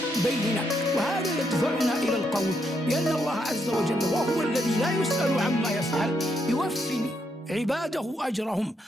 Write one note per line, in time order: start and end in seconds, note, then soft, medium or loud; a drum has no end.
0.00 1.50 E3 medium
0.00 1.52 E3 medium
0.00 3.72 B3 medium
0.00 1.50 C#4 medium
0.00 3.69 C#4 medium
0.00 1.50 D#4 medium
0.00 1.50 E4 medium
0.00 1.50 B4 medium
0.00 0.11 B4 medium
0.00 4.61 C#5 medium
0.00 1.50 D#5 medium
0.00 4.61 D#5 medium
0.00 closed hi-hat soft
0.00 downlifter medium
0.14 open hi-hat medium
0.14 tambourine medium
0.30 closed hi-hat soft
0.30 tambourine soft
0.42 closed hi-hat medium
0.42 tambourine soft
0.58 closed hi-hat medium
0.70 0.80 C#5 medium
0.70 tambourine medium
0.86 0.93 C#5 medium
0.86 closed hi-hat soft
0.86 tambourine soft
0.97 closed hi-hat medium
0.97 tambourine soft
1.13 closed hi-hat soft
1.25 open hi-hat medium
1.25 tambourine medium
1.41 closed hi-hat soft
1.41 tambourine soft
1.52 3.71 D#3 medium
1.52 3.70 B3 medium
1.52 3.71 B3 medium
1.52 3.70 C#4 medium
1.52 3.70 D#4 medium
1.52 3.70 A#4 medium
1.52 closed hi-hat medium
1.52 tambourine soft
1.69 closed hi-hat medium
1.80 1.90 D#5 medium
1.80 tambourine medium
1.95 2.03 D#5 medium
1.95 tambourine soft
2.07 7.03 A#4 medium
2.07 2.18 C#5 medium
2.07 closed hi-hat medium
2.07 tambourine soft
2.23 2.31 C#5 medium
2.35 closed hi-hat medium
2.35 open hi-hat medium
2.35 tambourine medium
2.51 closed hi-hat soft
2.51 tambourine soft
2.62 closed hi-hat medium
2.62 tambourine soft
2.79 closed hi-hat soft
2.90 tambourine medium
3.06 3.45 D#5 medium
3.06 closed hi-hat soft
3.06 tambourine medium
3.18 closed hi-hat medium
3.18 tambourine soft
3.33 closed hi-hat soft
3.45 open hi-hat medium
3.45 tambourine medium
3.61 closed hi-hat soft
3.61 tambourine soft
3.72 5.91 E3 medium
3.72 5.90 G#3 medium
3.72 5.90 A#3 medium
3.72 5.92 E4 medium
3.72 5.90 E4 medium
3.72 8.09 F#4 medium
3.72 5.90 F#4 medium
3.72 5.90 G#4 medium
3.72 closed hi-hat medium
3.72 tambourine soft
3.88 closed hi-hat soft
4.01 tambourine medium
4.11 6.72 G#4 medium
4.15 7.03 F#5 medium
4.15 tambourine medium
4.28 4.38 A#4 medium
4.28 closed hi-hat medium
4.28 tambourine soft
4.43 4.51 A#4 medium
4.43 closed hi-hat soft
4.55 open hi-hat medium
4.55 tambourine medium
4.71 closed hi-hat soft
4.71 tambourine soft
4.83 closed hi-hat medium
4.83 tambourine soft
4.99 closed hi-hat soft
5.10 5.20 C#5 medium
5.10 tambourine medium
5.26 5.34 C#5 medium
5.26 closed hi-hat soft
5.26 tambourine medium
5.38 closed hi-hat medium
5.38 tambourine soft
5.54 closed hi-hat soft
5.65 open hi-hat medium
5.65 tambourine medium
5.81 closed hi-hat soft
5.81 tambourine soft
5.92 8.11 D#3 medium
5.92 8.11 C#4 medium
5.92 7.03 C#4 medium
5.92 7.03 D#4 medium
5.92 7.03 F#4 medium
5.92 7.03 A#4 medium
5.92 6.15 A#4 medium
5.92 closed hi-hat medium
5.92 tambourine soft
6.09 closed hi-hat soft
6.21 tambourine loud
6.36 tambourine medium
6.48 closed hi-hat medium
6.48 tambourine soft
6.64 closed hi-hat soft
6.75 7.03 C#5 medium
6.75 tambourine medium
6.91 closed hi-hat soft
6.91 tambourine soft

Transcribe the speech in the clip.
بينا. وهذا يدفعنا إلى القول بأن الله عز وجل وهو الذي لا يسأل عما يفعل يوفي عباده أجرهم.